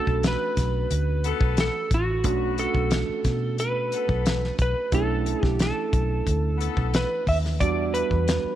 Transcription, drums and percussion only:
0, 0, Header, 1, 2, 480
1, 0, Start_track
1, 0, Key_signature, 2, "minor"
1, 0, Tempo, 668896
1, 1612, Time_signature, 4, 2, 24, 8
1, 6138, End_track
2, 0, Start_track
2, 0, Title_t, "Drums"
2, 52, Note_on_c, 9, 36, 69
2, 123, Note_off_c, 9, 36, 0
2, 167, Note_on_c, 9, 42, 69
2, 175, Note_on_c, 9, 38, 104
2, 239, Note_off_c, 9, 42, 0
2, 247, Note_off_c, 9, 38, 0
2, 409, Note_on_c, 9, 42, 63
2, 410, Note_on_c, 9, 36, 84
2, 417, Note_on_c, 9, 38, 35
2, 481, Note_off_c, 9, 42, 0
2, 482, Note_off_c, 9, 36, 0
2, 488, Note_off_c, 9, 38, 0
2, 650, Note_on_c, 9, 42, 79
2, 722, Note_off_c, 9, 42, 0
2, 890, Note_on_c, 9, 42, 65
2, 962, Note_off_c, 9, 42, 0
2, 1009, Note_on_c, 9, 36, 89
2, 1081, Note_off_c, 9, 36, 0
2, 1127, Note_on_c, 9, 42, 83
2, 1135, Note_on_c, 9, 38, 107
2, 1199, Note_off_c, 9, 42, 0
2, 1206, Note_off_c, 9, 38, 0
2, 1370, Note_on_c, 9, 36, 82
2, 1370, Note_on_c, 9, 42, 64
2, 1441, Note_off_c, 9, 42, 0
2, 1442, Note_off_c, 9, 36, 0
2, 1606, Note_on_c, 9, 42, 86
2, 1610, Note_on_c, 9, 36, 96
2, 1678, Note_off_c, 9, 42, 0
2, 1682, Note_off_c, 9, 36, 0
2, 1851, Note_on_c, 9, 42, 60
2, 1922, Note_off_c, 9, 42, 0
2, 1970, Note_on_c, 9, 36, 74
2, 2042, Note_off_c, 9, 36, 0
2, 2085, Note_on_c, 9, 42, 82
2, 2093, Note_on_c, 9, 38, 96
2, 2157, Note_off_c, 9, 42, 0
2, 2165, Note_off_c, 9, 38, 0
2, 2328, Note_on_c, 9, 42, 64
2, 2331, Note_on_c, 9, 36, 80
2, 2336, Note_on_c, 9, 38, 35
2, 2400, Note_off_c, 9, 42, 0
2, 2402, Note_off_c, 9, 36, 0
2, 2408, Note_off_c, 9, 38, 0
2, 2572, Note_on_c, 9, 42, 78
2, 2643, Note_off_c, 9, 42, 0
2, 2813, Note_on_c, 9, 42, 60
2, 2885, Note_off_c, 9, 42, 0
2, 2935, Note_on_c, 9, 36, 83
2, 3006, Note_off_c, 9, 36, 0
2, 3054, Note_on_c, 9, 42, 73
2, 3062, Note_on_c, 9, 38, 111
2, 3126, Note_off_c, 9, 42, 0
2, 3134, Note_off_c, 9, 38, 0
2, 3186, Note_on_c, 9, 38, 33
2, 3258, Note_off_c, 9, 38, 0
2, 3290, Note_on_c, 9, 42, 57
2, 3292, Note_on_c, 9, 36, 81
2, 3362, Note_off_c, 9, 42, 0
2, 3364, Note_off_c, 9, 36, 0
2, 3530, Note_on_c, 9, 42, 72
2, 3533, Note_on_c, 9, 36, 107
2, 3602, Note_off_c, 9, 42, 0
2, 3605, Note_off_c, 9, 36, 0
2, 3776, Note_on_c, 9, 42, 63
2, 3848, Note_off_c, 9, 42, 0
2, 3896, Note_on_c, 9, 36, 77
2, 3904, Note_on_c, 9, 38, 30
2, 3968, Note_off_c, 9, 36, 0
2, 3976, Note_off_c, 9, 38, 0
2, 4013, Note_on_c, 9, 42, 78
2, 4021, Note_on_c, 9, 38, 99
2, 4085, Note_off_c, 9, 42, 0
2, 4093, Note_off_c, 9, 38, 0
2, 4255, Note_on_c, 9, 36, 86
2, 4257, Note_on_c, 9, 42, 57
2, 4327, Note_off_c, 9, 36, 0
2, 4328, Note_off_c, 9, 42, 0
2, 4497, Note_on_c, 9, 36, 68
2, 4498, Note_on_c, 9, 42, 72
2, 4569, Note_off_c, 9, 36, 0
2, 4569, Note_off_c, 9, 42, 0
2, 4740, Note_on_c, 9, 42, 63
2, 4812, Note_off_c, 9, 42, 0
2, 4858, Note_on_c, 9, 36, 89
2, 4929, Note_off_c, 9, 36, 0
2, 4977, Note_on_c, 9, 42, 82
2, 4985, Note_on_c, 9, 38, 111
2, 5049, Note_off_c, 9, 42, 0
2, 5057, Note_off_c, 9, 38, 0
2, 5218, Note_on_c, 9, 36, 79
2, 5218, Note_on_c, 9, 46, 71
2, 5290, Note_off_c, 9, 36, 0
2, 5290, Note_off_c, 9, 46, 0
2, 5347, Note_on_c, 9, 38, 34
2, 5419, Note_off_c, 9, 38, 0
2, 5458, Note_on_c, 9, 36, 107
2, 5460, Note_on_c, 9, 42, 84
2, 5530, Note_off_c, 9, 36, 0
2, 5532, Note_off_c, 9, 42, 0
2, 5701, Note_on_c, 9, 42, 67
2, 5773, Note_off_c, 9, 42, 0
2, 5819, Note_on_c, 9, 36, 68
2, 5890, Note_off_c, 9, 36, 0
2, 5940, Note_on_c, 9, 42, 77
2, 5948, Note_on_c, 9, 38, 99
2, 6011, Note_off_c, 9, 42, 0
2, 6019, Note_off_c, 9, 38, 0
2, 6138, End_track
0, 0, End_of_file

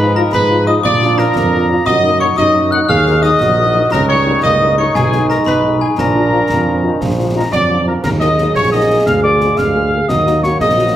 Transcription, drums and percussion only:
0, 0, Header, 1, 2, 480
1, 0, Start_track
1, 0, Key_signature, -6, "minor"
1, 0, Tempo, 342661
1, 1179, Time_signature, 6, 3, 24, 8
1, 15340, End_track
2, 0, Start_track
2, 0, Title_t, "Drums"
2, 462, Note_on_c, 9, 35, 74
2, 462, Note_on_c, 9, 38, 78
2, 602, Note_off_c, 9, 35, 0
2, 602, Note_off_c, 9, 38, 0
2, 1181, Note_on_c, 9, 35, 80
2, 1181, Note_on_c, 9, 38, 80
2, 1321, Note_off_c, 9, 35, 0
2, 1321, Note_off_c, 9, 38, 0
2, 1418, Note_on_c, 9, 38, 59
2, 1558, Note_off_c, 9, 38, 0
2, 1661, Note_on_c, 9, 38, 64
2, 1801, Note_off_c, 9, 38, 0
2, 1900, Note_on_c, 9, 35, 81
2, 1900, Note_on_c, 9, 38, 77
2, 2040, Note_off_c, 9, 35, 0
2, 2040, Note_off_c, 9, 38, 0
2, 2613, Note_on_c, 9, 35, 92
2, 2613, Note_on_c, 9, 38, 80
2, 2754, Note_off_c, 9, 35, 0
2, 2754, Note_off_c, 9, 38, 0
2, 3333, Note_on_c, 9, 35, 86
2, 3333, Note_on_c, 9, 38, 76
2, 3473, Note_off_c, 9, 35, 0
2, 3473, Note_off_c, 9, 38, 0
2, 4049, Note_on_c, 9, 35, 91
2, 4049, Note_on_c, 9, 38, 82
2, 4189, Note_off_c, 9, 35, 0
2, 4189, Note_off_c, 9, 38, 0
2, 4288, Note_on_c, 9, 38, 51
2, 4428, Note_off_c, 9, 38, 0
2, 4526, Note_on_c, 9, 38, 59
2, 4666, Note_off_c, 9, 38, 0
2, 4771, Note_on_c, 9, 35, 80
2, 4771, Note_on_c, 9, 38, 74
2, 4911, Note_off_c, 9, 35, 0
2, 4911, Note_off_c, 9, 38, 0
2, 5493, Note_on_c, 9, 35, 94
2, 5493, Note_on_c, 9, 38, 88
2, 5493, Note_on_c, 9, 49, 31
2, 5633, Note_off_c, 9, 35, 0
2, 5633, Note_off_c, 9, 38, 0
2, 5633, Note_off_c, 9, 49, 0
2, 6214, Note_on_c, 9, 35, 86
2, 6214, Note_on_c, 9, 38, 72
2, 6354, Note_off_c, 9, 35, 0
2, 6354, Note_off_c, 9, 38, 0
2, 6934, Note_on_c, 9, 35, 93
2, 6934, Note_on_c, 9, 38, 81
2, 7074, Note_off_c, 9, 35, 0
2, 7074, Note_off_c, 9, 38, 0
2, 7179, Note_on_c, 9, 38, 53
2, 7319, Note_off_c, 9, 38, 0
2, 7420, Note_on_c, 9, 38, 57
2, 7560, Note_off_c, 9, 38, 0
2, 7656, Note_on_c, 9, 35, 79
2, 7656, Note_on_c, 9, 38, 68
2, 7796, Note_off_c, 9, 35, 0
2, 7796, Note_off_c, 9, 38, 0
2, 8378, Note_on_c, 9, 35, 86
2, 8378, Note_on_c, 9, 38, 77
2, 8518, Note_off_c, 9, 35, 0
2, 8518, Note_off_c, 9, 38, 0
2, 9095, Note_on_c, 9, 35, 78
2, 9095, Note_on_c, 9, 38, 81
2, 9235, Note_off_c, 9, 35, 0
2, 9235, Note_off_c, 9, 38, 0
2, 9818, Note_on_c, 9, 35, 84
2, 9818, Note_on_c, 9, 38, 63
2, 9958, Note_off_c, 9, 35, 0
2, 9958, Note_off_c, 9, 38, 0
2, 10540, Note_on_c, 9, 35, 73
2, 10540, Note_on_c, 9, 38, 69
2, 10680, Note_off_c, 9, 35, 0
2, 10680, Note_off_c, 9, 38, 0
2, 11259, Note_on_c, 9, 35, 86
2, 11259, Note_on_c, 9, 38, 71
2, 11259, Note_on_c, 9, 49, 59
2, 11399, Note_off_c, 9, 35, 0
2, 11399, Note_off_c, 9, 38, 0
2, 11399, Note_off_c, 9, 49, 0
2, 11495, Note_on_c, 9, 38, 61
2, 11635, Note_off_c, 9, 38, 0
2, 11739, Note_on_c, 9, 38, 54
2, 11879, Note_off_c, 9, 38, 0
2, 11973, Note_on_c, 9, 35, 76
2, 11973, Note_on_c, 9, 38, 65
2, 12113, Note_off_c, 9, 35, 0
2, 12113, Note_off_c, 9, 38, 0
2, 12692, Note_on_c, 9, 35, 92
2, 12692, Note_on_c, 9, 38, 81
2, 12832, Note_off_c, 9, 35, 0
2, 12832, Note_off_c, 9, 38, 0
2, 13176, Note_on_c, 9, 38, 54
2, 13316, Note_off_c, 9, 38, 0
2, 13420, Note_on_c, 9, 35, 75
2, 13420, Note_on_c, 9, 38, 69
2, 13560, Note_off_c, 9, 35, 0
2, 13560, Note_off_c, 9, 38, 0
2, 14137, Note_on_c, 9, 35, 82
2, 14137, Note_on_c, 9, 38, 74
2, 14137, Note_on_c, 9, 49, 34
2, 14277, Note_off_c, 9, 35, 0
2, 14277, Note_off_c, 9, 38, 0
2, 14277, Note_off_c, 9, 49, 0
2, 14384, Note_on_c, 9, 38, 56
2, 14524, Note_off_c, 9, 38, 0
2, 14616, Note_on_c, 9, 38, 59
2, 14756, Note_off_c, 9, 38, 0
2, 14851, Note_on_c, 9, 35, 82
2, 14851, Note_on_c, 9, 38, 64
2, 14991, Note_off_c, 9, 35, 0
2, 14991, Note_off_c, 9, 38, 0
2, 15340, End_track
0, 0, End_of_file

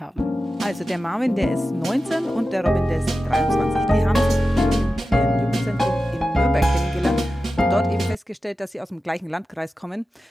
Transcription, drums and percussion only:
0, 0, Header, 1, 2, 480
1, 0, Start_track
1, 0, Key_signature, -4, "minor"
1, 0, Tempo, 411241
1, 214, Time_signature, 3, 2, 24, 8
1, 9509, End_track
2, 0, Start_track
2, 0, Title_t, "Drums"
2, 211, Note_on_c, 9, 36, 30
2, 214, Note_on_c, 9, 25, 42
2, 328, Note_off_c, 9, 36, 0
2, 695, Note_on_c, 9, 44, 48
2, 699, Note_on_c, 9, 38, 49
2, 811, Note_off_c, 9, 44, 0
2, 816, Note_off_c, 9, 38, 0
2, 1015, Note_on_c, 9, 38, 30
2, 1131, Note_off_c, 9, 38, 0
2, 1661, Note_on_c, 9, 36, 31
2, 1665, Note_off_c, 9, 25, 0
2, 1665, Note_on_c, 9, 25, 49
2, 1778, Note_off_c, 9, 36, 0
2, 2149, Note_on_c, 9, 44, 49
2, 2153, Note_on_c, 9, 38, 48
2, 2265, Note_off_c, 9, 44, 0
2, 2270, Note_off_c, 9, 38, 0
2, 2460, Note_on_c, 9, 38, 33
2, 2577, Note_off_c, 9, 38, 0
2, 3107, Note_on_c, 9, 36, 33
2, 3114, Note_off_c, 9, 25, 0
2, 3114, Note_on_c, 9, 25, 49
2, 3224, Note_off_c, 9, 36, 0
2, 3581, Note_on_c, 9, 44, 51
2, 3586, Note_on_c, 9, 38, 59
2, 3698, Note_off_c, 9, 44, 0
2, 3702, Note_off_c, 9, 38, 0
2, 3895, Note_on_c, 9, 38, 36
2, 4012, Note_off_c, 9, 38, 0
2, 4543, Note_on_c, 9, 36, 34
2, 4549, Note_off_c, 9, 25, 0
2, 4549, Note_on_c, 9, 25, 51
2, 4659, Note_off_c, 9, 36, 0
2, 4844, Note_on_c, 9, 51, 66
2, 4849, Note_on_c, 9, 38, 74
2, 4961, Note_off_c, 9, 51, 0
2, 4965, Note_off_c, 9, 38, 0
2, 5013, Note_on_c, 9, 44, 62
2, 5129, Note_off_c, 9, 44, 0
2, 5329, Note_on_c, 9, 38, 37
2, 5445, Note_off_c, 9, 38, 0
2, 5498, Note_on_c, 9, 44, 47
2, 5503, Note_on_c, 9, 38, 59
2, 5615, Note_off_c, 9, 44, 0
2, 5619, Note_off_c, 9, 38, 0
2, 5809, Note_on_c, 9, 38, 38
2, 5926, Note_off_c, 9, 38, 0
2, 5977, Note_on_c, 9, 36, 33
2, 5978, Note_off_c, 9, 25, 0
2, 5978, Note_on_c, 9, 25, 43
2, 6094, Note_off_c, 9, 36, 0
2, 6451, Note_on_c, 9, 44, 52
2, 6456, Note_on_c, 9, 38, 57
2, 6568, Note_off_c, 9, 44, 0
2, 6572, Note_off_c, 9, 38, 0
2, 6767, Note_on_c, 9, 38, 39
2, 6883, Note_off_c, 9, 38, 0
2, 7418, Note_off_c, 9, 25, 0
2, 7418, Note_on_c, 9, 25, 50
2, 7418, Note_on_c, 9, 36, 32
2, 7535, Note_off_c, 9, 36, 0
2, 7726, Note_on_c, 9, 36, 76
2, 7727, Note_on_c, 9, 51, 71
2, 7843, Note_off_c, 9, 36, 0
2, 7844, Note_off_c, 9, 51, 0
2, 7891, Note_on_c, 9, 44, 52
2, 8008, Note_off_c, 9, 44, 0
2, 8208, Note_on_c, 9, 38, 37
2, 8325, Note_off_c, 9, 38, 0
2, 8372, Note_on_c, 9, 44, 52
2, 8377, Note_on_c, 9, 38, 58
2, 8489, Note_off_c, 9, 44, 0
2, 8494, Note_off_c, 9, 38, 0
2, 8686, Note_on_c, 9, 38, 36
2, 8802, Note_off_c, 9, 38, 0
2, 8854, Note_off_c, 9, 25, 0
2, 8854, Note_on_c, 9, 25, 51
2, 8855, Note_on_c, 9, 36, 35
2, 8971, Note_off_c, 9, 36, 0
2, 9328, Note_on_c, 9, 44, 51
2, 9332, Note_on_c, 9, 38, 58
2, 9445, Note_off_c, 9, 44, 0
2, 9449, Note_off_c, 9, 38, 0
2, 9509, Note_off_c, 9, 25, 0
2, 9509, End_track
0, 0, End_of_file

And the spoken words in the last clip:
haben? Also der Marvin, der ist 19 und der Robin, der ist 23. Die haben sich in dem queeren Jugendzentrum in Nürnberg kennengelernt und dort eben festgestellt, dass sie aus dem gleichen Landkreis kommen,